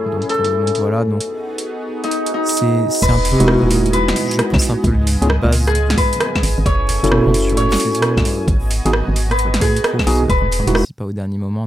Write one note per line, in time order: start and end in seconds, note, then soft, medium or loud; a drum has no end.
0.00 1.19 F#2 medium
0.00 1.19 A3 medium
0.00 1.19 C#4 medium
0.00 1.19 E4 medium
0.00 1.19 G#4 medium
0.00 0.29 A4 medium
0.00 0.76 B4 medium
0.22 closed hi-hat soft
0.29 2.49 A4 medium
0.29 closed hi-hat medium
0.44 closed hi-hat medium
0.67 closed hi-hat medium
0.75 closed hi-hat medium
1.21 3.01 B3 medium
1.21 3.01 D#4 medium
1.21 3.01 F#4 medium
1.21 3.01 G#4 medium
1.21 closed hi-hat medium
1.58 closed hi-hat medium
2.04 2.34 D#4 medium
2.04 closed hi-hat soft
2.11 closed hi-hat medium
2.26 closed hi-hat medium
2.34 5.04 D#4 medium
2.49 closed hi-hat medium
2.57 closed hi-hat medium
2.95 closed hi-hat soft
3.02 3.36 E1 loud
3.02 6.62 B3 medium
3.02 4.82 F#4 medium
3.02 3.93 B4 loud
3.02 6.62 D#5 medium
3.02 10.85 G#5 medium
3.02 kick loud
3.02 closed hi-hat medium
3.02 crash loud
3.25 open hi-hat loud
3.40 3.57 E1 loud
3.40 4.83 G#3 medium
3.40 4.83 D#4 medium
3.40 4.83 E4 medium
3.40 4.83 F#4 medium
3.40 closed hi-hat medium
3.48 cross-stick loud
3.63 4.14 E1 medium
3.71 open hi-hat loud
3.86 closed hi-hat soft
3.93 5.97 B4 medium
3.93 closed hi-hat medium
4.08 snare medium
4.08 closed hi-hat medium
4.16 open hi-hat loud
4.31 closed hi-hat medium
4.39 cross-stick loud
4.39 closed hi-hat medium
4.54 4.60 B1 medium
4.54 kick loud
4.54 snare medium
4.54 claves medium
4.62 open hi-hat loud
4.84 5.17 C#2 loud
4.84 6.64 F4 medium
4.84 kick loud
4.84 closed hi-hat medium
5.07 open hi-hat loud
5.22 5.39 C#2 loud
5.22 5.27 B3 medium
5.22 5.27 C#4 medium
5.22 5.27 F4 medium
5.22 5.27 G#4 loud
5.22 closed hi-hat medium
5.30 cross-stick loud
5.44 5.95 C#2 loud
5.52 open hi-hat loud
5.67 7.95 G#4 medium
5.67 cross-stick medium
5.67 closed hi-hat soft
5.75 closed hi-hat medium
5.90 snare medium
5.90 closed hi-hat medium
5.98 8.02 B4 loud
5.98 kick loud
5.98 open hi-hat loud
6.13 closed hi-hat medium
6.20 cross-stick loud
6.20 closed hi-hat medium
6.35 kick medium
6.35 snare medium
6.35 claves medium
6.43 6.55 G#1 medium
6.43 open hi-hat loud
6.58 6.64 G#1 loud
6.66 6.99 F#1 loud
6.66 8.46 A3 medium
6.66 8.46 C#4 medium
6.66 8.46 E4 medium
6.66 7.57 C#5 loud
6.66 kick loud
6.66 closed hi-hat medium
6.89 open hi-hat loud
7.03 7.21 F#1 medium
7.03 8.47 C#4 medium
7.03 8.47 E4 medium
7.03 8.47 F#4 medium
7.03 8.47 A4 medium
7.03 closed hi-hat medium
7.12 cross-stick loud
7.26 7.77 F#1 loud
7.34 open hi-hat loud
7.49 closed hi-hat soft
7.57 9.48 C#5 medium
7.57 closed hi-hat medium
7.72 snare medium
7.72 closed hi-hat medium
7.80 open hi-hat loud
7.95 closed hi-hat medium
8.02 cross-stick loud
8.02 closed hi-hat medium
8.17 8.24 C#2 medium
8.17 kick loud
8.17 snare medium
8.17 claves medium
8.25 open hi-hat loud
8.48 8.81 G#1 loud
8.48 10.28 B3 medium
8.48 10.28 F#4 medium
8.48 10.85 D#5 medium
8.48 kick loud
8.48 closed hi-hat medium
8.71 open hi-hat loud
8.85 9.03 G#1 medium
8.85 8.91 B3 medium
8.85 8.91 D#4 medium
8.85 8.91 F#4 medium
8.85 8.91 G#4 loud
8.85 closed hi-hat medium
8.93 cross-stick loud
9.08 9.59 G#1 medium
9.16 open hi-hat loud
9.31 10.29 B4 loud
9.31 cross-stick medium
9.31 closed hi-hat soft
9.39 closed hi-hat medium
9.54 snare medium
9.54 closed hi-hat medium
9.61 10.85 G#4 medium
9.61 kick loud
9.61 open hi-hat loud
9.77 closed hi-hat medium
9.84 cross-stick loud
9.84 closed hi-hat medium
9.99 kick medium
9.99 snare medium
9.99 claves medium
10.07 10.27 B1 medium
10.07 10.23 B3 loud
10.07 10.23 D#4 medium
10.07 10.23 F#4 medium
10.07 10.23 G#4 loud
10.07 open hi-hat loud
10.30 10.63 E1 loud
10.30 10.85 B3 medium
10.30 10.85 F#4 medium
10.30 10.85 B4 loud
10.30 kick loud
10.30 closed hi-hat medium
10.52 open hi-hat loud
10.67 10.84 E1 medium
10.67 10.85 G#3 medium
10.67 10.85 D#4 medium
10.67 10.85 E4 medium
10.67 10.85 F#4 medium
10.67 closed hi-hat medium
10.75 cross-stick loud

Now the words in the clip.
Donc, euh, voilà, donc c'est un peu, je pense, un peu les bases du, pour tout le monde sur une saison. euh, on ne fait pas une course comme ça, on décide pas au dernier moment.